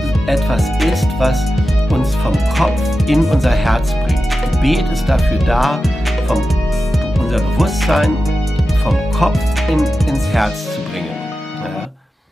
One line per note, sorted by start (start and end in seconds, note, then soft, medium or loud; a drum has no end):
0.00 0.14 G#1 loud
0.00 1.01 G#2 loud
0.00 3.40 G#3 medium
0.00 3.40 G#4 medium
0.00 3.40 B4 medium
0.00 0.12 D#5 loud
0.00 10.40 D#5 medium
0.15 0.57 G#1 loud
0.15 1.23 D#3 medium
0.15 0.34 C#5 medium
0.15 0.36 B5 medium
0.15 kick medium
0.37 1.45 G#3 medium
0.37 0.56 D#5 medium
0.37 0.58 A#5 medium
0.37 closed hi-hat medium
0.59 0.94 G#1 loud
0.59 0.69 G#2 loud
0.59 0.69 B2 medium
0.59 0.69 D#3 loud
0.59 1.68 B3 medium
0.59 1.20 F#5 medium
0.59 1.00 G#5 medium
0.59 kick medium
0.59 closed hi-hat medium
0.66 closed hi-hat medium
0.73 closed hi-hat medium
0.81 1.90 D#4 loud
0.81 clap loud
0.81 closed hi-hat medium
0.88 closed hi-hat medium
0.92 1.02 G#2 loud
0.92 cross-stick loud
0.92 closed hi-hat soft
1.03 1.56 G#1 loud
1.03 1.67 G#2 medium
1.03 1.24 A#5 medium
1.03 kick loud
1.03 closed hi-hat medium
1.24 1.56 G#2 medium
1.24 1.56 B2 loud
1.24 1.89 D#3 medium
1.24 1.56 D#3 loud
1.24 1.66 F#5 medium
1.24 closed hi-hat medium
1.46 2.11 G#3 medium
1.46 closed hi-hat medium
1.58 1.89 G#1 loud
1.58 kick loud
1.68 2.77 G#2 medium
1.68 1.87 D#5 loud
1.68 kick loud
1.68 closed hi-hat medium
1.90 2.32 G#1 loud
1.90 2.99 D#3 medium
1.90 2.09 C#5 medium
1.90 2.11 G#5 medium
1.90 kick medium
2.12 3.20 G#3 loud
2.12 2.31 D#5 medium
2.12 2.33 A#5 medium
2.12 closed hi-hat medium
2.34 2.97 B1 loud
2.34 3.44 B3 medium
2.34 2.53 E5 medium
2.34 2.96 G#5 medium
2.34 kick medium
2.34 closed hi-hat soft
2.40 closed hi-hat medium
2.46 closed hi-hat medium
2.51 closed hi-hat medium
2.56 3.44 D#4 loud
2.56 2.75 D#5 medium
2.56 clap loud
2.56 closed hi-hat medium
2.68 cross-stick loud
2.78 3.44 G#2 medium
2.78 2.97 C#5 medium
2.78 closed hi-hat medium
2.85 closed hi-hat medium
2.93 closed hi-hat medium
3.00 3.23 G#1 loud
3.00 3.42 D#3 medium
3.00 3.41 D#5 medium
3.00 kick loud
3.00 closed hi-hat medium
3.07 closed hi-hat medium
3.14 closed hi-hat medium
3.22 3.33 G#2 loud
3.22 3.44 G#3 medium
3.22 open hi-hat medium
3.33 3.43 G#1 loud
3.33 kick loud
3.43 3.65 D#1 loud
3.43 4.52 D#3 medium
3.43 6.90 F#4 medium
3.43 5.17 A#4 medium
3.43 3.63 D#5 loud
3.43 kick loud
3.43 closed hi-hat medium
3.65 4.08 F#1 loud
3.65 4.74 F#3 medium
3.65 3.85 C#5 medium
3.65 3.86 A#5 medium
3.65 kick medium
3.87 4.96 A#3 medium
3.87 4.07 D#5 medium
3.87 4.08 G#5 medium
3.87 closed hi-hat medium
4.09 4.51 D#1 loud
4.09 4.19 F#2 medium
4.09 4.19 A#2 medium
4.09 4.19 D#3 loud
4.09 5.19 D#4 medium
4.09 4.50 F#5 medium
4.09 4.71 F#5 medium
4.09 kick loud
4.09 closed hi-hat medium
4.17 closed hi-hat medium
4.24 closed hi-hat medium
4.31 5.41 D#5 loud
4.31 clap loud
4.31 closed hi-hat medium
4.39 closed hi-hat medium
4.43 cross-stick loud
4.43 closed hi-hat soft
4.53 5.06 D#1 loud
4.53 5.18 D#3 medium
4.53 4.74 G#5 medium
4.53 kick medium
4.53 closed hi-hat medium
4.75 5.07 F#2 loud
4.75 5.07 A#2 loud
4.75 5.07 D#3 loud
4.75 5.40 F#3 medium
4.75 5.16 F#5 medium
4.75 closed hi-hat medium
4.97 5.61 A#3 medium
4.97 closed hi-hat medium
5.09 5.32 D#1 loud
5.09 kick loud
5.19 6.27 D#3 loud
5.19 10.40 G#4 medium
5.19 5.38 D#5 loud
5.19 kick loud
5.19 closed hi-hat medium
5.30 5.40 D#2 loud
5.41 5.62 D#1 loud
5.41 6.49 F#3 medium
5.41 5.60 C#5 medium
5.41 5.61 F#5 medium
5.41 kick loud
5.62 6.71 A#3 medium
5.62 5.82 D#5 medium
5.62 5.84 G#5 medium
5.62 closed hi-hat medium
5.84 6.48 A#1 loud
5.84 6.94 D#4 medium
5.84 6.03 E5 medium
5.84 6.26 F#5 medium
5.84 kick medium
5.84 closed hi-hat medium
6.06 6.25 D#5 medium
6.06 6.94 D#5 loud
6.06 clap loud
6.06 closed hi-hat medium
6.18 cross-stick loud
6.28 6.94 D#3 medium
6.28 6.47 C#5 medium
6.28 6.90 A#5 medium
6.28 closed hi-hat medium
6.36 closed hi-hat medium
6.43 closed hi-hat soft
6.50 6.92 D#1 loud
6.50 6.94 F#3 medium
6.50 6.91 D#5 medium
6.50 kick loud
6.50 closed hi-hat medium
6.72 6.94 A#3 medium
6.72 open hi-hat medium
6.94 7.15 G#1 loud
6.94 8.02 G#2 loud
6.94 10.41 G#3 medium
6.94 10.41 B4 medium
6.94 7.13 D#5 loud
6.94 kick loud
6.94 closed hi-hat medium
7.16 7.58 G#1 loud
7.16 8.24 D#3 medium
7.16 7.35 C#5 medium
7.16 7.37 B5 medium
7.16 kick loud
7.38 8.46 G#3 medium
7.38 7.57 D#5 medium
7.38 7.59 A#5 medium
7.38 closed hi-hat medium
7.59 7.95 G#1 loud
7.59 7.69 G#2 medium
7.59 7.69 B2 medium
7.59 7.69 D#3 loud
7.59 8.69 B3 medium
7.59 8.21 F#5 medium
7.59 8.01 G#5 medium
7.59 kick loud
7.59 closed hi-hat medium
7.67 closed hi-hat medium
7.74 closed hi-hat medium
7.82 8.91 D#4 loud
7.82 clap loud
7.82 closed hi-hat medium
7.89 closed hi-hat medium
7.93 8.03 G#2 loud
7.93 cross-stick loud
7.93 closed hi-hat soft
8.03 8.57 G#1 loud
8.03 8.68 G#2 medium
8.03 8.24 A#5 medium
8.03 kick loud
8.03 closed hi-hat medium
8.25 8.57 G#2 loud
8.25 8.57 B2 loud
8.25 8.57 D#3 loud
8.25 8.90 D#3 medium
8.25 8.67 F#5 medium
8.25 closed hi-hat medium
8.47 9.12 G#3 medium
8.47 closed hi-hat medium
8.59 8.90 G#1 loud
8.59 kick loud
8.69 9.77 G#2 medium
8.69 8.88 D#5 loud
8.69 kick loud
8.69 closed hi-hat medium
8.91 9.33 G#1 loud
8.91 9.99 D#3 medium
8.91 9.10 C#5 medium
8.91 9.12 G#5 medium
8.91 kick loud
9.13 10.21 G#3 loud
9.13 9.32 D#5 medium
9.13 9.34 A#5 medium
9.13 closed hi-hat medium
9.35 9.98 B1 loud
9.35 10.44 B3 medium
9.35 9.54 E5 medium
9.35 9.97 G#5 medium
9.35 kick medium
9.35 closed hi-hat soft
9.41 closed hi-hat medium
9.46 closed hi-hat medium
9.52 closed hi-hat medium
9.57 10.44 D#4 loud
9.57 9.76 D#5 medium
9.57 clap loud
9.57 closed hi-hat medium
9.68 cross-stick loud
9.79 10.44 G#2 medium
9.79 9.98 C#5 medium
9.79 closed hi-hat medium
9.86 closed hi-hat medium
9.93 closed hi-hat medium
10.00 10.24 G#1 loud
10.00 10.43 D#3 medium
10.00 10.42 D#5 medium
10.00 kick loud
10.00 closed hi-hat medium
10.08 closed hi-hat medium
10.15 closed hi-hat medium
10.22 10.33 G#2 loud
10.22 10.44 G#3 medium
10.22 open hi-hat medium
10.34 10.44 G#1 loud
10.34 kick loud
10.44 11.53 D#3 medium
10.44 11.85 D#4 medium
10.44 10.63 D#5 medium
10.44 11.85 D#5 medium
10.44 11.85 F#5 medium
10.44 11.85 A#5 medium
10.44 downlifter medium
10.66 11.74 F#3 medium
10.66 10.85 C#5 medium
10.88 11.85 A#3 medium
10.88 11.07 D#5 medium
11.10 11.85 D#4 medium
11.10 11.72 F#5 medium
11.32 11.85 D#5 medium
11.54 11.85 D#3 medium
11.76 11.85 F#3 medium
11.76 11.85 F#5 medium